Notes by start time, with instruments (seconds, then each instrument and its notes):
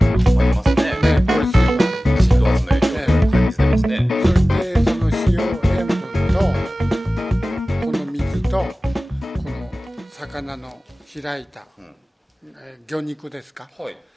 0.01 fingered electric bass A1, clean electric guitar A#3 E4 G#4 C#5, kick, closed hi-hat
0.14 fingered electric bass A#1, clean electric guitar F#3
0.26 fingered electric bass B1, clean electric guitar B3, muted clean electric guitar stroke, kick, closed hi-hat
0.40 clean electric guitar B3 D#4 A4 C#5
0.52 muted clean electric guitar stroke, closed hi-hat
0.66 clean electric guitar C#4, tenor saxophone B4, muted clean electric guitar stroke, kick, snare
0.77 clean electric guitar C#4, muted clean electric guitar stroke, snare, closed hi-hat
0.91 tenor saxophone A4, muted clean electric guitar stroke, muted fingered electric bass stroke
1.03 fingered electric bass D#2, clean electric guitar B3 D#4 A4 D#5, tenor saxophone B4, snare, closed hi-hat
1.17 clean electric guitar F#3, muted clean electric guitar stroke, kick
1.28 clean electric guitar A3 B3 D#4 A4 C#5, tenor saxophone F#4, closed hi-hat
1.43 muted fingered electric bass stroke, muted clean electric guitar stroke
1.54 fingered electric bass B1, clean electric guitar B3 D#4 A4 C#5, tenor saxophone A4, kick, snare, closed hi-hat
1.68 clean electric guitar B3, muted clean electric guitar stroke
1.79 clean electric guitar F#3, tenor saxophone B4, muted clean electric guitar stroke, snare, closed hi-hat
1.93 muted clean electric guitar stroke
2.05 fingered electric bass C#2, clean electric guitar B3 D#4 A4 C#5, closed hi-hat
2.19 fingered electric bass A#1, clean electric guitar F#3, muted clean electric guitar stroke, kick, snare
2.31 fingered electric bass B1, clean electric guitar B3, muted clean electric guitar stroke, kick, closed hi-hat
2.45 clean electric guitar B3 D#4 A4 C#5
2.57 muted clean electric guitar stroke, closed hi-hat
2.71 clean electric guitar C#4, muted clean electric guitar stroke, kick, snare
2.82 clean electric guitar C#4, muted clean electric guitar stroke, snare, closed hi-hat
2.96 muted clean electric guitar stroke, muted fingered electric bass stroke
3.08 fingered electric bass D#2, clean electric guitar B3 D#4 A4 D#5, snare, closed hi-hat
3.22 clean electric guitar A3, muted clean electric guitar stroke, kick
3.33 fingered electric bass B1, clean electric guitar F#3 B3 D#4 A4 C#5
3.48 muted clean electric guitar stroke
3.59 fingered electric bass C#2, clean electric guitar B3 D#4 A4 C#5
3.73 fingered electric bass B1, clean electric guitar A3, muted clean electric guitar stroke
3.84 clean electric guitar A3, muted clean electric guitar stroke
3.99 fingered electric bass B2, muted clean electric guitar stroke
4.10 clean electric guitar B3 D#4 A4 C#5
4.24 fingered electric bass F1, clean electric guitar F#3, muted clean electric guitar stroke, snare
4.36 fingered electric bass F#1, clean electric guitar F#3, muted clean electric guitar stroke, kick, closed hi-hat
4.50 clean electric guitar A#3 E4 G#4 C#5
4.61 muted clean electric guitar stroke, closed hi-hat
4.75 fingered electric bass F#1, clean electric guitar A#3, muted clean electric guitar stroke, kick, snare, closed hi-hat
4.86 clean electric guitar A#3, muted clean electric guitar stroke, snare
5.01 fingered electric bass A1, muted clean electric guitar stroke, closed hi-hat
5.12 clean electric guitar A#3 E4 G#4 D#5, snare, closed hi-hat
5.27 fingered electric bass A#1, clean electric guitar F#3, muted clean electric guitar stroke, kick, closed hi-hat
5.37 clean electric guitar A3 A#3 E4 G#4 C#5, tenor saxophone A#4, closed hi-hat
5.52 muted fingered electric bass stroke, muted clean electric guitar stroke, closed hi-hat
5.63 fingered electric bass F#1, clean electric guitar A#3 E4 G#4 C#5, kick, snare, closed hi-hat
5.77 clean electric guitar A#3, muted clean electric guitar stroke, closed hi-hat
5.88 clean electric guitar F#3, muted clean electric guitar stroke, snare
6.04 muted clean electric guitar stroke
6.14 fingered electric bass F#1, clean electric guitar A#3 E4 G#4 C#5, closed hi-hat
6.29 fingered electric bass F1, clean electric guitar F#3, muted clean electric guitar stroke, kick, snare, closed hi-hat
6.39 fingered electric bass F#1, clean electric guitar F#3, muted clean electric guitar stroke, kick, closed hi-hat
6.54 clean electric guitar A#3 E4 G#4 C#5, snare, closed hi-hat
6.66 muted clean electric guitar stroke, closed hi-hat
6.80 fingered electric bass F#1, clean electric guitar A#3, muted clean electric guitar stroke, snare, closed hi-hat
6.91 clean electric guitar A#3, muted clean electric guitar stroke, muted fingered electric bass stroke, snare
7.05 fingered electric bass A1, muted clean electric guitar stroke, closed hi-hat
7.17 clean electric guitar A#3 E4 G#4 D#5, closed hi-hat
7.31 fingered electric bass A#1, clean electric guitar F#3, muted clean electric guitar stroke, kick, closed hi-hat
7.43 clean electric guitar A3 A#3 E4 G#4 C#5, closed hi-hat
7.57 muted fingered electric bass stroke, muted clean electric guitar stroke, closed hi-hat
7.68 fingered electric bass F#1, clean electric guitar A#3 E4 G#4 C#5, snare, closed hi-hat
7.82 clean electric guitar A#3, muted clean electric guitar stroke, closed hi-hat
7.93 clean electric guitar F#3, muted clean electric guitar stroke, snare
8.07 muted clean electric guitar stroke, closed hi-hat
8.19 fingered electric bass F#1, clean electric guitar A#3 E4 G#4 C#5, kick, closed hi-hat
8.33 fingered electric bass A#1, clean electric guitar F#3, snare, closed hi-hat
8.44 fingered electric bass B1, clean electric guitar B3, muted clean electric guitar stroke, kick, closed hi-hat
8.59 clean electric guitar B3 D#4 A4 C#5, closed hi-hat
8.70 muted clean electric guitar stroke, closed hi-hat
8.84 fingered electric bass B1, clean electric guitar C#4, muted clean electric guitar stroke, kick, snare, closed hi-hat
8.95 clean electric guitar C#4, muted clean electric guitar stroke, snare
9.10 fingered electric bass C#2, muted clean electric guitar stroke
9.21 clean electric guitar B3 D#4 A4 D#5, snare, closed hi-hat
9.35 fingered electric bass D#2, clean electric guitar F#3, kick, closed hi-hat
9.46 fingered electric bass B1, clean electric guitar A3 B3 D#4 A4 C#5, tenor saxophone B4, closed hi-hat
9.60 muted clean electric guitar stroke, closed hi-hat
9.72 clean electric guitar B3 D#4 A4 C#5, kick, snare, closed hi-hat
9.86 clean electric guitar B3, muted clean electric guitar stroke, closed hi-hat
9.98 clean electric guitar F#3, muted clean electric guitar stroke, snare
10.12 muted clean electric guitar stroke, closed hi-hat
10.23 fingered electric bass B1, clean electric guitar B3 D#4 A4 C#5, closed hi-hat
10.38 fingered electric bass A#1, clean electric guitar F#3, muted clean electric guitar stroke, kick, snare, closed hi-hat
10.49 fingered electric bass B1, clean electric guitar B3, muted clean electric guitar stroke, kick, closed hi-hat
10.63 clean electric guitar B3 D#4 A4 C#5
10.75 muted clean electric guitar stroke, closed hi-hat
10.89 fingered electric bass B1, clean electric guitar C#4, muted clean electric guitar stroke, kick, snare, closed hi-hat
11.00 clean electric guitar C#4, muted fingered electric bass stroke, muted clean electric guitar stroke, snare
11.15 fingered electric bass C#2, muted clean electric guitar stroke, closed hi-hat
11.26 clean electric guitar B3 D#4 A4 D#5, closed hi-hat
11.40 fingered electric bass D#2, clean electric guitar A3, muted clean electric guitar stroke, kick, closed hi-hat
11.52 clean electric guitar B3 D#4 A4 C#5, closed hi-hat
11.66 muted fingered electric bass stroke, muted clean electric guitar stroke
11.77 fingered electric bass B1, clean electric guitar B3 D#4 A4 C#5, snare, closed hi-hat
11.91 clean electric guitar B3, muted clean electric guitar stroke, closed hi-hat
12.03 clean electric guitar B3, muted clean electric guitar stroke, snare
12.18 muted clean electric guitar stroke
12.28 fingered electric bass B1, clean electric guitar B3 D#4 A4 C#5, kick, closed hi-hat
12.43 fingered electric bass A#1, clean electric guitar A3, muted clean electric guitar stroke, closed hi-hat